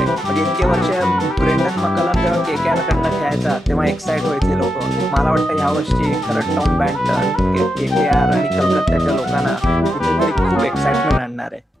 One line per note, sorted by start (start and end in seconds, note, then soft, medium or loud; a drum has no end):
0.05 0.14 E3 medium
0.05 0.13 C4 medium
0.05 0.16 G4 medium
0.05 0.15 B4 medium
0.05 snare soft
0.15 0.20 F#4 medium
0.15 0.21 A4 medium
0.15 snare soft
0.24 0.45 G2 medium
0.24 0.66 E4 medium
0.24 0.64 G4 loud
0.24 snare soft
0.35 snare soft
0.44 0.51 E3 medium
0.44 0.51 C4 medium
0.44 snare soft
0.53 snare soft
0.62 0.83 B1 loud
0.62 0.69 F#4 medium
0.62 0.68 A4 loud
0.62 kick medium
0.67 0.78 G4 medium
0.67 0.73 B4 medium
0.72 0.82 A4 medium
0.72 snare soft
0.77 0.84 F#4 loud
0.81 0.88 D#3 medium
0.81 0.89 B3 medium
0.81 0.94 E4 medium
0.81 0.94 G4 medium
0.81 snare soft
0.91 1.00 F#4 medium
0.91 1.00 A4 medium
0.91 snare soft
1.00 1.21 F#2 medium
1.00 1.21 F#4 medium
1.00 1.20 B4 loud
1.00 snare soft
1.19 1.28 D#3 medium
1.19 1.28 B3 medium
1.19 1.31 F#4 medium
1.19 1.32 A4 loud
1.19 snare soft
1.29 1.38 G4 medium
1.29 1.40 B4 medium
1.37 1.58 C2 loud
1.37 1.58 G4 loud
1.37 1.59 C5 loud
1.37 kick medium
1.48 snare soft
1.57 1.65 E3 medium
1.57 1.66 C4 medium
1.57 1.71 G4 medium
1.57 1.68 B4 medium
1.57 snare soft
1.67 1.79 F#4 medium
1.67 1.79 A4 medium
1.67 snare soft
1.76 1.97 G2 medium
1.76 2.14 E4 medium
1.76 2.14 G4 loud
1.76 snare soft
1.96 2.04 E3 medium
1.96 2.03 C4 medium
1.96 snare soft
2.13 2.34 A1 loud
2.13 2.32 E4 loud
2.13 2.32 A4 loud
2.13 kick loud
2.25 snare soft
2.30 2.41 E3 medium
2.30 2.41 C4 medium
2.30 2.37 F#4 soft
2.30 2.37 A4 medium
2.30 snare soft
2.35 2.47 E4 medium
2.35 2.47 G4 medium
2.43 2.59 F#4 medium
2.43 2.56 A4 medium
2.43 snare soft
2.51 2.72 F1 medium
2.51 2.74 B4 loud
2.51 snare soft
2.57 2.77 E4 medium
2.71 2.79 E3 medium
2.71 2.79 C4 medium
2.71 2.94 A4 loud
2.71 snare soft
2.76 2.98 F#4 medium
2.89 3.10 E1 loud
2.89 3.29 E4 loud
2.89 kick medium
2.96 3.31 B3 medium
3.02 snare soft
3.10 3.17 G3 medium
3.10 3.17 B3 medium
3.10 snare soft
3.28 3.48 B1 medium
3.28 snare soft
3.39 snare soft
3.48 3.55 G3 medium
3.48 3.56 B3 medium
3.48 snare soft
3.66 3.87 E2 loud
3.66 kick medium
3.84 3.92 G3 medium
3.84 3.92 B3 medium
3.84 snare soft
4.03 4.25 B1 medium
4.03 4.22 F#4 medium
4.03 snare soft
4.16 snare soft
4.21 4.30 G3 medium
4.21 4.29 B3 medium
4.21 4.41 G4 medium
4.21 snare soft
4.40 4.62 F#2 loud
4.40 5.15 A4 medium
4.40 kick medium
4.60 4.68 F#3 medium
4.60 4.67 A#3 medium
4.60 snare soft
4.79 4.99 C2 medium
4.79 snare soft
4.90 snare soft
4.96 5.07 F#3 medium
4.96 5.04 A#3 medium
4.96 snare soft
5.13 5.37 B1 loud
5.13 5.33 B4 loud
5.13 kick loud
5.32 5.42 D#3 medium
5.32 5.41 B3 medium
5.32 5.71 D#5 loud
5.36 snare soft
5.52 5.73 F#2 medium
5.57 snare soft
5.66 snare soft
5.72 5.80 D#3 medium
5.72 5.80 B3 medium
5.72 snare soft
5.86 6.09 B1 loud
5.86 6.08 B4 medium
5.91 kick medium
6.02 snare soft
6.06 6.17 D#3 medium
6.06 6.18 B3 medium
6.06 6.25 A4 medium
6.12 snare soft
6.21 6.41 G4 medium
6.21 snare soft
6.26 6.44 A2 medium
6.26 snare soft
6.40 6.60 A4 medium
6.40 snare soft
6.45 6.63 F#2 medium
6.45 6.55 D#3 medium
6.45 6.55 B3 medium
6.49 snare soft
6.59 6.81 G4 medium
6.59 snare soft
6.64 6.85 E2 loud
6.64 kick loud
6.79 6.90 G3 medium
6.79 6.97 A4 medium
6.83 6.91 B3 medium
6.83 snare soft
6.95 7.15 B4 loud
7.00 7.21 B1 medium
7.04 snare soft
7.12 7.37 A4 loud
7.12 snare soft
7.20 7.29 G3 medium
7.20 7.28 B3 medium
7.20 snare soft
7.35 7.59 F#2 loud
7.35 7.55 B4 medium
7.35 kick medium
7.54 7.65 F#3 medium
7.54 7.75 C5 medium
7.54 snare soft
7.59 7.66 A#3 medium
7.75 7.96 C2 medium
7.75 snare soft
7.86 snare soft
7.91 8.03 F#3 medium
7.91 8.03 A#3 medium
7.91 8.09 G5 loud
7.91 snare soft
8.08 8.32 B1 loud
8.08 8.34 F#5 loud
8.13 kick medium
8.31 8.40 F#3 medium
8.31 8.41 D#4 medium
8.31 8.60 E5 loud
8.31 snare soft
8.50 8.71 F#2 loud
8.50 snare soft
8.60 8.88 D#5 loud
8.60 snare soft
8.68 8.76 F#3 medium
8.68 8.78 D#4 medium
8.68 snare soft
8.87 9.08 E2 loud
8.87 8.99 E5 loud
8.87 kick loud
8.98 9.10 D#5 loud
8.98 snare soft
9.07 9.16 G3 medium
9.07 9.15 E4 medium
9.07 9.25 E5 medium
9.07 snare soft
9.17 snare soft
9.24 9.45 B1 loud
9.24 9.44 F#5 loud
9.24 snare soft
9.37 snare soft
9.44 9.54 G3 medium
9.44 9.52 E4 medium
9.44 snare soft
9.56 snare soft
9.61 9.83 E2 loud
9.61 9.79 G4 loud
9.61 kick medium
9.65 9.82 E4 medium
9.80 9.89 G3 medium
9.80 9.88 E4 medium
9.80 9.95 G4 medium
9.80 9.90 B4 medium
9.85 9.99 C5 medium
9.85 snare soft
9.93 9.99 A4 medium
9.99 10.20 E2 medium
9.99 10.21 G4 medium
9.99 10.19 B4 loud
9.99 snare soft
10.17 10.26 G3 medium
10.17 10.25 E4 medium
10.17 10.33 A4 medium
10.17 10.30 C5 loud
10.17 snare soft
10.28 10.41 G4 medium
10.28 10.38 B4 medium
10.35 10.56 F#2 medium
10.35 10.44 A#4 loud
10.35 kick loud
10.40 10.46 F#4 medium
10.40 10.48 C5 medium
10.45 10.59 F#4 medium
10.45 10.50 G#4 medium
10.45 10.57 A#4 loud
10.55 10.63 A#3 medium
10.55 10.62 C#4 medium
10.55 10.64 F4 medium
10.55 10.65 G#4 medium
10.55 snare soft
10.65 10.76 F4 medium
10.65 10.75 G#4 medium
10.73 10.94 C#2 medium
10.73 11.12 C#4 medium
10.73 11.11 F#4 loud
10.73 snare soft
10.92 11.00 A#3 medium
10.92 10.99 C#4 medium
10.92 snare soft
11.10 11.19 B1 loud
11.10 11.19 D#4 loud
11.10 11.19 G4 loud
11.10 kick medium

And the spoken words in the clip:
आहे. म्हणजे इतके वर्ष ब्रेंडन मकलम जेव्हा के के आर कडनं खेळायचा तेव्हा एक्साइट व्हायचे लोक. मला वाटतं ह्या वर्षी खरं टॉम बँटन के के आर आणि कलकत्त्याच्या लोकांना कुठेतरी खूप एक्साइटमेंट आणणार आहे.